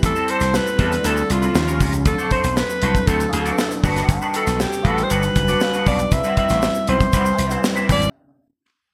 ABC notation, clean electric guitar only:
X:1
M:4/4
L:1/16
Q:1/4=118
K:G
V:1 name="Clean electric guitar"
z [G,CEA] [G,CEA] z3 [G,CEA] z [G,CEA] z2 [G,CEB] z [G,_D=F_B] [G,DFB] z | z [A,DFc] [A,DFc] z3 [A,DFc] z [A,DFc] z2 [A,DFd] z2 [B,DFB] [B,DFB] | z [B,DFB] [B,DFB] z3 [B,DFB] z [B,DFB] z2 [B,DFd] z [B,DFB] [B,DFB] z | z [G,CEB] [G,CEB] z3 [G,CEB] z [G,CEB] z2 [G,CEc] z [G,CEB] [G,CEB] z |]